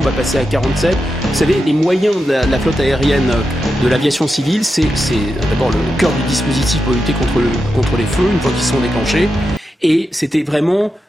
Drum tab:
RD |x-x-x-x-x-x-x-x-|x-x-x-x-x-x-x-x-|x-x-x-x-x-x-x-x-|x-x-x-x-x-x-----|
SD |--------o----o--|--------o----o--|--------o-------|--------o---o---|
T2 |----------------|----------------|----------------|--------------o-|
FT |----------------|----------------|----------------|---------------o|
BD |o---o-o---------|o---o-o---------|o---o-o-----o---|o---o-o---------|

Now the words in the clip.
On va passer à 47. Vous savez, les moyens de la, flotte aérienne euh, de l'aviation civile, c'est d'abord au cœur du dispositif pour lutter contre, le, contre les feux, une fois qu'ils sont déclenchés. Et c'était vraiment